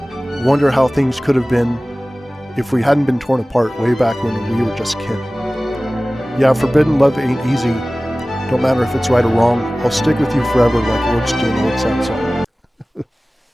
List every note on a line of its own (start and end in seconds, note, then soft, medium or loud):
0.08 0.49 F#1 soft
0.08 0.49 F#2 medium
0.08 0.90 A3 medium
0.08 0.90 A4 soft
0.08 0.51 F#5 medium
0.08 0.18 D6 medium
0.31 0.52 F#6 medium
0.51 0.93 D2 soft
0.51 0.94 D2 soft
0.51 0.94 D5 soft
0.51 0.73 E6 medium
0.73 0.94 D6 medium
0.94 1.38 E1 medium
0.94 1.38 E2 medium
0.94 1.38 B3 soft
0.94 1.38 G4 soft
0.94 1.82 E5 medium
0.94 1.02 B5 medium
1.15 1.23 C6 medium
1.37 1.81 D2 soft
1.37 1.82 C4 soft
1.37 1.81 F#4 soft
1.37 1.59 B5 medium
1.59 1.82 A5 medium
1.81 3.39 G1 soft
1.81 3.39 G2 soft
1.81 2.22 B3 soft
1.81 2.23 G4 soft
1.81 3.34 B4 soft
1.81 3.12 G5 medium
2.27 2.35 D4 medium
2.48 2.56 F#4 medium
2.70 2.92 E4 soft
2.92 3.15 D4 medium
3.14 3.37 B3 soft
3.14 3.36 A5 medium
3.37 3.45 C4 soft
3.37 3.49 G5 soft
3.51 3.55 A5 medium
3.58 5.28 G1 medium
3.58 5.27 G2 medium
3.58 5.27 G3 medium
3.58 3.99 E4 medium
3.58 4.00 G4 medium
3.58 4.00 B4 medium
3.58 3.92 B5 medium
3.93 4.03 C6 medium
4.02 4.43 D4 medium
4.02 4.88 B4 medium
4.02 5.30 D5 medium
4.02 4.24 B5 loud
4.26 4.46 A5 medium
4.45 5.29 D4 medium
4.45 4.79 G5 medium
4.80 4.90 C6 medium
4.89 5.72 B4 medium
4.89 5.21 B5 medium
5.22 5.26 G5 medium
5.31 6.16 A1 medium
5.31 6.15 A2 medium
5.31 5.52 F#3 medium
5.31 5.73 F#4 medium
5.31 5.73 D5 medium
5.31 6.36 F#5 medium
5.52 5.74 A3 medium
5.73 6.17 C4 medium
5.73 6.17 E4 medium
5.73 6.17 A4 medium
5.73 5.94 C5 medium
5.95 6.16 C5 medium
6.17 7.02 B1 medium
6.17 7.02 B2 medium
6.17 6.38 B3 medium
6.17 7.00 D4 medium
6.17 6.60 G4 medium
6.17 6.57 D5 medium
6.38 7.01 A3 medium
6.58 6.99 B4 medium
6.58 7.00 D5 medium
6.58 6.68 E5 loud
6.80 6.91 D5 medium
6.92 6.96 F#5 medium
7.00 8.25 E1 medium
7.00 8.25 E2 medium
7.00 7.43 G3 medium
7.00 8.69 E4 medium
7.00 7.85 B4 medium
7.00 7.32 G5 medium
7.34 7.44 A5 medium
7.44 8.26 B3 medium
7.44 7.65 G5 loud
7.64 7.85 F#5 medium
7.85 8.69 G4 medium
7.85 8.17 E5 medium
8.18 8.22 B5 loud
8.27 8.69 G1 medium
8.27 8.69 G2 medium
8.27 10.76 B3 medium
8.27 9.53 A4 medium
8.27 8.58 A5 medium
8.59 8.69 G5 medium
8.68 9.53 F#1 medium
8.68 9.54 F#2 medium
8.68 8.91 D#4 medium
8.68 9.10 F#4 medium
8.68 9.72 F#5 loud
8.91 9.12 C#4 medium
9.11 9.33 D#4 medium
9.11 9.53 C#5 medium
9.33 9.54 F#4 medium
9.53 9.95 G1 medium
9.53 9.95 G2 medium
9.53 9.95 E4 medium
9.53 9.74 G4 medium
9.53 10.38 B4 medium
9.73 9.95 F#4 medium
9.94 10.38 A1 medium
9.94 10.38 A2 medium
9.94 10.80 D4 medium
9.94 11.63 G4 medium
9.94 10.04 A5 loud
10.17 10.21 G5 medium
10.29 10.33 A5 loud
10.38 11.22 B1 medium
10.38 11.23 B2 medium
10.38 11.23 D5 medium
10.38 10.69 B5 loud
10.72 10.81 C6 loud
10.81 11.23 D4 medium
10.81 11.02 B5 loud
11.02 11.10 A5 loud
11.22 12.07 C2 loud
11.22 12.07 C3 medium
11.22 11.64 C4 medium
11.22 11.64 E4 medium
11.22 11.63 C5 medium
11.22 11.54 G5 loud
11.55 11.59 B5 loud
11.64 12.06 C4 medium
11.64 12.06 E4 medium
11.64 12.06 G4 medium
11.64 12.06 C5 medium
11.64 11.96 A5 loud
11.98 12.02 G5 loud
12.07 12.45 F1 loud
12.07 12.45 F2 loud
12.07 12.29 B3 medium
12.07 12.45 D4 medium
12.07 12.45 A4 medium
12.07 12.45 F5 loud
12.29 12.45 A3 loud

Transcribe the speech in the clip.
wonder how things could have been if we hadn't been torn apart way back when we were just kin. Yeah, forbidden love ain't easy. Don't matter if it's right or wrong. I'll stick with you forever like words to an old sad song.